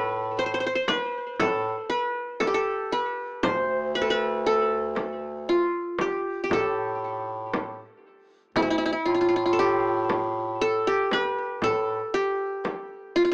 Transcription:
Already playing: A2 A4 B4
0.39 C5
0.46 C5
0.54 C5
0.60 C5
0.66 C5
0.75 C5
0.88 B4, darbuka tek, frame drum
1.39 A2 A4, darbuka dum, frame drum
1.90 B4
2.40 A4, darbuka tek, frame drum
2.47 G4
2.54 A4
2.92 B4
3.43 D2 C5, darbuka dum, frame drum
3.95 B4
4.02 A4
4.10 B4
4.46 A4
4.95 darbuka tek, frame drum
5.49 F4
5.99 G4, darbuka tek, frame drum
6.44 G4
6.50 A2 A4, darbuka dum, frame drum
7.54 darbuka tek, frame drum
8.54 D2 E4, frame drum, darbuka dum
8.62 E4
8.70 E4
8.78 E4
8.86 E4
8.93 E4
9.06 A2 F4
9.15 F4
9.21 F4
9.29 F4
9.36 F4
9.46 F4
9.53 A4
9.59 G4
10.10 darbuka tek, frame drum
10.61 A4
10.87 G4
11.11 B4, darbuka tek, frame drum
11.61 A2 A4, frame drum, darbuka dum
12.14 G4
12.64 darbuka tek, frame drum
13.16 F4
13.25 F4

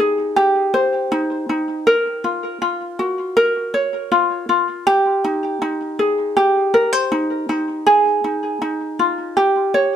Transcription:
Already playing: D#4 G4
0.00 G#4
0.36 G4
0.74 C5
1.12 D#4
1.49 D#4
1.87 A#4
2.24 F4
2.62 F4
2.99 F#4
3.37 A#4
3.74 C#5
4.12 F4
4.49 F4
4.87 G4
5.24 D#4
5.62 D#4
5.99 G#4
6.37 G4
6.74 A#4
6.93 C5
7.12 D#4
7.49 D#4
7.87 G#4
8.24 D#4
8.62 D#4
8.99 F4
9.37 G4
9.74 C#5

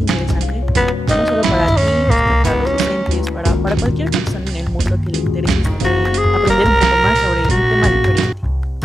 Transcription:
Already playing: G#3 C#4 D#4
0.07 C2 C5 G#5, snare, closed hi-hat
0.29 kick
0.41 G#4 F5, closed hi-hat
0.63 F4 C#5
0.75 E2 E3 G#3 B3 C#4 F#4 B4, kick, closed hi-hat
1.08 D#4, kick, snare, closed hi-hat
1.43 D#2 E4, snare, closed hi-hat
1.77 C#4, open hi-hat
2.10 C#2 A#3, kick, closed hi-hat
2.44 G#3 B3 C#4 E4 F#4 B4, kick, closed hi-hat
2.66 C#4
2.78 D2, snare, closed hi-hat
3.11 G#3 C#4 E4 F#4 B4, closed hi-hat
3.45 D#2 G#3 C#4 F4 F#4 A#4, kick, closed hi-hat
3.67 snare
3.77 kick, closed hi-hat
4.12 C#2, snare, closed hi-hat
4.47 open hi-hat
4.79 D#2, kick, closed hi-hat
5.13 G#3 C#4 F4 F#4 G#4, closed hi-hat
5.47 F1, snare, closed hi-hat
5.80 F#1 A#3 C#4 G#4 C5 F5, kick, closed hi-hat
5.84 F#4
6.14 G#4, closed hi-hat
6.46 A#4, kick, snare, closed hi-hat
6.81 C2, snare, closed hi-hat
7.16 open hi-hat
7.49 A#1 F#4, kick, closed hi-hat
7.82 A#3 C#4 G#4 A#4 F5, kick, closed hi-hat
8.17 A#1, snare, closed hi-hat

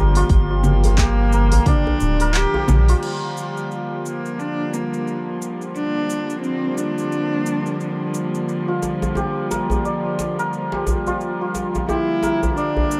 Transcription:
Already playing: G1 D3 F3 G3 A#3 F4 G4 A#4 D5 C6
0.15 F4, open hi-hat, djembe tone, cabasa
0.29 G1, kick, open hi-hat, cabasa
0.50 F4
0.64 A#3, djembe slap, low conga, cabasa
0.84 open hi-hat, djembe tone, cabasa
0.98 G4, kick, clap, open hi-hat, djembe tone
1.32 A#4, djembe slap, cabasa
1.52 open hi-hat, djembe bass, cabasa
1.66 D4 D5, kick, open hi-hat, low conga, cabasa
1.87 djembe bass
2.00 D1, cabasa
2.20 A#4, open hi-hat, cabasa
2.34 G4, clap, open hi-hat, cabasa
2.54 G4, djembe tone
2.68 A#1, djembe slap, low conga, cabasa
2.88 F4, open hi-hat, djembe slap, cabasa
3.02 D3 F3 G3 A#3, crash, cabasa
3.37 cabasa
3.57 cabasa
3.71 cabasa
4.06 A#3, cabasa
4.25 cabasa
4.39 D4, cabasa
4.73 A#3, cabasa
4.93 cabasa
5.07 cabasa
5.42 cabasa
5.61 cabasa
5.75 D4, cabasa
6.10 cabasa
6.30 cabasa
6.42 C4, cabasa
6.77 D4, cabasa
6.98 cabasa
7.12 cabasa
7.46 cabasa
7.66 cabasa
7.80 cabasa
8.14 cabasa
8.35 cabasa
8.49 cabasa
8.68 F4
8.82 djembe slap, cabasa
9.02 djembe tone, cabasa
9.15 G4, djembe tone, cabasa
9.51 A#4, djembe slap, cabasa
9.70 djembe bass, cabasa
9.85 D5, cabasa
10.19 djembe slap, cabasa
10.39 A#4, cabasa
10.53 cabasa
10.72 G4, djembe slap
10.87 djembe tone, djembe bass, cabasa
11.07 F4, djembe tone, cabasa
11.21 cabasa
11.41 F4
11.55 djembe slap, cabasa
11.75 djembe tone, cabasa
11.88 E4 G4, djembe tone, cabasa
12.23 A#4, djembe slap, cabasa
12.43 djembe bass, cabasa
12.57 D4 D5, cabasa
12.77 djembe bass
12.91 cabasa

